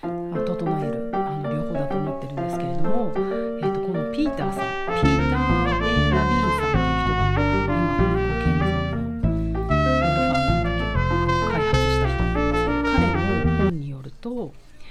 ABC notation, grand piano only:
X:1
M:4/4
L:1/8
Q:1/4=192
K:Dm
V:1 name="Grand piano"
[F,Ff]2 [A,Ac]2 [G,Gg] [B,Bd]2 [G,Gg]- | [G,Gg] [B,Bd]2 [^C^ce] [G,Gg] [Cce]2 [F,Ff] | [F,Ff]2 [A,Ac]2 [G,Gg] [B,Bd]2 [G,Gg]- | [G,Gg] [B,Bd]2 [^C^ce] [G,Gg] [Cce]2 [F,Ff] |
[F,F] [Cc]2 [F,F]2 [A,A]2 [^F,^F]- | [^F,^F] [A,A]2 [Cc]2 [F^f]2 [Dd] | [G,G] [Dd]2 [G,G]2 [B,B]2 [G,G]- | [G,G] [B,B]2 [Ee]2 [Gg]2 [Cc] |
[F,F] [Cc]2 [F,F]2 [A,A]2 [F,F]- | [F,F] [A,A]2 [Cc]2 [Ff]2 [Dd] | [F,F] [Dd]2 [F,F]2 [B,B]2 [G,G] |]